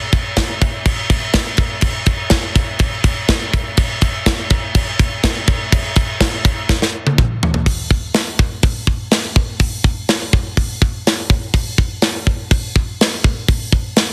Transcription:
0.13 kick, crash
0.36 kick, snare, crash
0.62 kick, crash
0.86 kick, crash
1.10 kick, crash
1.33 kick, snare, crash
1.57 kick, crash
1.81 kick, crash
2.06 kick, crash
2.30 kick, snare, crash
2.56 kick, crash
2.79 kick, crash
3.04 kick, crash
3.28 kick, snare, crash
3.53 kick, crash
3.77 kick, crash
4.01 kick, crash
4.26 kick, snare, crash
4.50 kick, crash
4.75 kick, crash
4.99 kick, crash
5.23 kick, snare, crash
5.47 kick, crash
5.72 kick, crash
5.96 kick, crash
6.20 kick, snare, crash
6.45 kick, crash
6.69 kick, snare
6.82 snare
7.07 high tom
7.18 kick, mid tom
7.43 floor tom
7.54 floor tom
7.66 kick, open hi-hat
7.91 kick
8.14 snare, open hi-hat
8.39 kick
8.63 kick, open hi-hat
8.87 kick
9.11 snare, open hi-hat
9.36 kick
9.60 kick, open hi-hat
9.84 kick
10.09 snare, open hi-hat
10.33 kick
10.57 kick, open hi-hat
10.82 kick
11.07 snare, open hi-hat
11.30 kick
11.54 kick, open hi-hat
11.78 kick
12.02 snare, open hi-hat
12.27 kick
12.51 kick, open hi-hat
12.76 kick
13.01 snare, open hi-hat
13.24 kick
13.48 kick, open hi-hat
13.72 kick
13.96 snare, open hi-hat

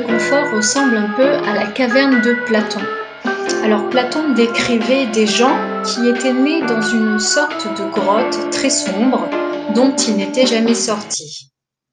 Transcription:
0.08 B2 E3 G#3 D4 F4 B4, ride
0.76 D2 G#4, hi-hat pedal, ride
1.22 E3 G#3 D4 F4, ride
1.44 F2 G#4, ride
1.91 G#4
2.11 E2 B4, hi-hat pedal, ride
2.58 G#4, snare, ride
2.79 D2 A4, ride
3.24 G4, snare
3.46 C2 D3 A3 C4 F4, hi-hat pedal, ride
3.92 F4, kick, ride
4.13 B1
4.36 snare
4.58 snare
4.80 C2, snare, hi-hat pedal, ride
5.26 C2 G4, kick
5.47 A1 G3 C4 E4 A4, ride
5.96 G4
6.15 G1 G4, hi-hat pedal, ride
6.61 E3 A#3 D4 F#4, kick
6.82 F#1 F#4, ride
7.30 F#4
7.47 A#1 D#4, hi-hat pedal, ride
7.52 E4
7.96 D4, kick, ride
8.17 B1 F3 A3 D4
8.85 D2, hi-hat pedal, ride
9.31 G#3 D4 F4, ride
9.52 E2, ride
9.75 snare
9.98 snare
10.19 G#2, hi-hat pedal
10.43 snare
10.66 snare
10.88 A2, kick, crash

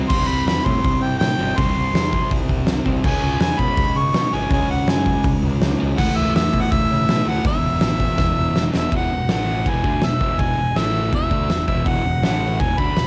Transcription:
Already playing: G3 C4
0.09 C2 C3 G3 C6, kick, crash
0.13 C4
0.27 C2 B5
0.46 E2 B5, snare, open hi-hat
0.65 A2 C6, kick
0.84 C2, kick, open hi-hat
1.01 C3 G5
1.19 A2 G5, snare, open hi-hat
1.39 G1 C3 G3 C4
1.57 C2 C3 G3 C6, kick, open hi-hat
1.61 C4
1.75 C2
1.94 E2, snare, open hi-hat
2.13 kick
2.31 C2, kick, open hi-hat
2.49 C2, kick
2.66 C2, snare, open hi-hat
2.86 C2 C3 G3 C4, kick
3.04 C#2 C#3 G#3 G#5, kick, crash
3.09 C#4
3.23 C#2
3.40 E2 G#5, snare, open hi-hat
3.59 B2 B5, kick
3.77 C#2, kick, open hi-hat
3.96 C#3 C#6
4.14 B2, snare, open hi-hat
4.33 G#1 C#3 G#3 C#4 G#5
4.50 C#2 C#3 G#3 G#5, kick, open hi-hat
4.54 C#4
4.69 C#2 F#5
4.88 F#2 G#5, snare, open hi-hat
5.06 kick
5.24 C#2, kick, open hi-hat
5.43 C#2
5.61 C#2, snare, open hi-hat
5.79 C#2 G#3 C#4
5.83 C#3
5.98 C#2 A2 E3 A3 F#5, kick, crash
6.16 C#2 E5
6.35 E2 E5, snare, open hi-hat
6.53 B2, kick
6.61 F#5
6.71 C#2 E5, kick, open hi-hat
6.91 C#3
7.09 B2, snare, open hi-hat
7.25 D2 E3 A3 F#5
7.29 A2
7.44 E1 E2 B2 E5, kick, open hi-hat
7.48 E3
7.64 E1
7.81 A1, snare, open hi-hat
8.00 kick
8.18 E1, kick, snare
8.39 E1
8.56 E1, snare
8.73 E1 B2 E3, snare
8.77 E2 E5
8.92 E1 E2 B2 E3, kick, crash
8.96 F#5
9.10 E1 E2 B2
9.29 A1 A2 E3 A3 F#5, snare, crash
9.66 E1 E2 B2 E3 G#5, kick, crash
9.84 D2 D3 A3 D4, kick
10.01 E1 E2 B2 E5, snare, crash
10.20 E1 E2 B2 E3, kick
10.39 E1 E2 B2 E3 G#5, kick, crash
10.57 E1 E2 B2
10.75 A1 A2 E3 A3 E5, snare, crash
11.12 E1 E2 B2 E3 E5, kick, crash
11.30 D2 D3 A3 D4, kick
11.50 E1 E2 B2, snare, crash
11.67 E1 E2 B2 E3 E5, kick
11.85 E1 E2 B2 E3 F#5, kick, crash
12.04 E1 E2 B2
12.23 A1 A2 E3 A3 F#5, snare, crash
12.60 E1 E2 B2 E3 G#5, kick, crash
12.77 D2 D3 A3 D4 B5, kick
12.96 E1 E2 B2, snare, crash

